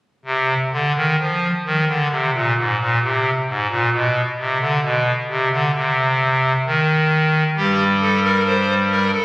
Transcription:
0.25 C3
0.72 D3
0.97 D#3
1.19 F3
1.66 D#3
1.88 D3
2.11 C3
2.34 A#2
2.57 G#2
2.80 A#2
3.03 C3
3.48 G#2
3.70 A#2
3.93 B2
4.39 C3
4.60 D3
4.83 B2
5.29 C3
5.51 D3
5.75 C3
6.66 D#3
7.56 G2 G3 G4
8.01 A4
8.24 A#4
8.46 C5
8.90 A#4
9.12 A4

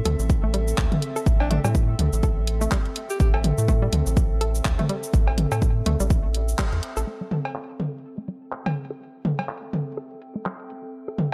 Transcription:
Already playing: C4 A4 E5
0.05 D2 A4, closed hi-hat, high tom
0.19 A1, cabasa
0.30 kick, cabasa
0.43 A3
0.54 G3, closed hi-hat
0.68 cabasa
0.78 D2, kick, clap, cabasa
0.92 closed hi-hat, high tom
1.02 closed hi-hat
1.16 A4, cabasa
1.26 A1, kick, cabasa
1.40 D4, cowbell
1.51 A3 D4, closed hi-hat, high tom
1.64 A2 G3, cowbell, cabasa
1.75 kick, cabasa
1.99 D2, closed hi-hat, high tom
2.13 A1, cabasa
2.23 A4, kick, cabasa
2.47 closed hi-hat
2.61 A3, cabasa
2.72 G3, kick, clap, cabasa
2.86 closed hi-hat
2.96 closed hi-hat
3.10 G4, cabasa
3.20 A1 G4, kick, cabasa
3.34 A4, cowbell
3.44 closed hi-hat, high tom
3.58 A2, cabasa
3.68 A3, kick, cabasa
3.82 G3
3.93 D2, closed hi-hat, high tom
4.07 A1, cabasa
4.17 kick, cabasa
4.41 A4, closed hi-hat
4.55 cabasa
4.65 D2, kick, clap, cabasa
4.79 A3, closed hi-hat, high tom
4.89 G3, closed hi-hat
5.03 cabasa
5.14 A1, kick, cabasa
5.27 cowbell
5.38 closed hi-hat, high tom
5.52 A2 A4, cowbell, cabasa
5.62 kick, cabasa
5.86 D2 A3, closed hi-hat, high tom
6.00 A1 G3, cabasa
6.10 kick, cabasa
6.35 closed hi-hat
6.48 cabasa
6.59 G3, kick, clap, cabasa
6.73 E2, closed hi-hat
6.83 closed hi-hat
6.97 A1 A4, cabasa
7.07 A3
7.21 G3
7.31 closed hi-hat, high tom
7.45 cowbell
7.56 G5, clap
7.80 A4, closed hi-hat, high tom
8.18 A3
8.28 G3, closed hi-hat
8.52 clap
8.66 high tom, cowbell
8.76 closed hi-hat
8.90 A4
9.25 A3, closed hi-hat, high tom
9.39 G3, cowbell
9.49 clap
9.73 closed hi-hat, high tom
9.97 A4
10.22 closed hi-hat
10.36 A3
10.46 G3, clap
10.60 closed hi-hat
10.70 closed hi-hat
11.08 A4
11.18 closed hi-hat, high tom

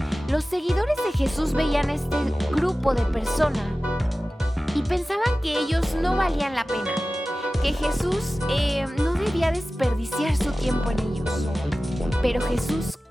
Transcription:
0.00 D2
0.12 snare, closed hi-hat
0.29 kick, closed hi-hat
0.41 closed hi-hat
0.69 D4 F#4 G4 B4, kick, closed hi-hat
0.97 D4 F#4 G4 B4, open hi-hat
1.14 kick
1.26 E1, snare, closed hi-hat
1.55 D4 F#4 G4 B4
1.71 snare, closed hi-hat
1.83 E1, closed hi-hat
2.11 D2 D4 F#4 G4 B4, open hi-hat
2.40 snare, closed hi-hat
2.57 B1, closed hi-hat
2.69 closed hi-hat
2.85 E1
2.97 E1 D4 F#4 G4 B4, kick, closed hi-hat
3.26 D4 F#4 G4 B4, open hi-hat
3.43 E1
3.55 snare, closed hi-hat
3.83 D4 F#4 G4 B4
4.00 A1, kick, closed hi-hat
4.11 closed hi-hat
4.40 D4 F#4 G4 B4, kick, open hi-hat
4.57 D2
4.68 snare, closed hi-hat
4.85 kick, closed hi-hat
4.97 closed hi-hat
5.26 D4 F#4 G4 B4, kick, closed hi-hat
5.54 D4 F#4 G4 B4, open hi-hat
5.71 kick
5.83 E1, snare, closed hi-hat
6.12 D4 F#4 G4 B4
6.29 snare, closed hi-hat
6.40 snare, closed hi-hat
6.69 D4 F#4 G4 B4, open hi-hat
6.85 D4 F#4 G4 C#5, closed hi-hat
6.97 snare, closed hi-hat
7.14 closed hi-hat
7.26 D4 F#4 G4 B4, closed hi-hat
7.42 D4 F#4 G4 B4
7.54 E1 D3 G3 D4 F#4 G4 B4, kick, closed hi-hat, crash, shaker
7.83 D4 F#4 G4 B4, open hi-hat, shaker
7.99 E1, shaker
8.12 snare, closed hi-hat, shaker
8.14 closed hi-hat
8.18 closed hi-hat
8.20 closed hi-hat
8.26 closed hi-hat
8.40 D4 F#4 G4 B4, shaker
8.57 A1, kick, closed hi-hat, shaker
8.69 closed hi-hat, shaker
8.86 shaker
8.98 D4 F#4 G4 B4, kick, open hi-hat, shaker
9.15 D2, shaker
9.26 snare, closed hi-hat, shaker
9.43 kick, closed hi-hat
9.55 closed hi-hat, shaker
9.72 shaker
9.83 D4 F#4 G4 B4, kick, closed hi-hat, shaker
10.12 D4 F#4 G4 B4, open hi-hat, shaker
10.29 kick, shaker
10.40 E1, snare, closed hi-hat, shaker
10.45 closed hi-hat
10.49 closed hi-hat
10.53 closed hi-hat
10.57 closed hi-hat
10.61 closed hi-hat
10.63 closed hi-hat
10.66 D4 F#4 G4 B4, closed hi-hat, shaker
10.86 snare, closed hi-hat, shaker
10.98 E1, closed hi-hat, shaker
11.15 shaker
11.26 D2 D4 F#4 G4 B4, open hi-hat, shaker
11.43 shaker
11.55 snare, closed hi-hat, shaker
11.72 B1, closed hi-hat
11.84 closed hi-hat, shaker
11.88 closed hi-hat
11.92 closed hi-hat
11.96 E1, closed hi-hat
12.01 shaker
12.12 E1 D4 F#4 G4 B4, kick, closed hi-hat, shaker
12.40 D4 F#4 G4 B4, open hi-hat, shaker
12.57 E1, shaker
12.69 snare, closed hi-hat, shaker

